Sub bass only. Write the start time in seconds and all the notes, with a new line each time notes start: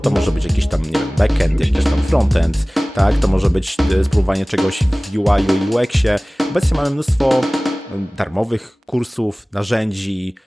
0.16 C#2
0.27 G#1
0.49 C#2
0.72 G#1
1.29 G#1
1.63 C#2
2.08 C#2
2.54 G#1
3.11 G#1
3.45 G#1
3.79 C#2
3.90 C#2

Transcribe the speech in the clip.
to może być jakiś tam, nie wiem, backend, jakiś tam frontend, tak? To może być spróbowanie czegoś w UI, UX-ie. Obecnie mamy mnóstwo darmowych kursów, narzędzi,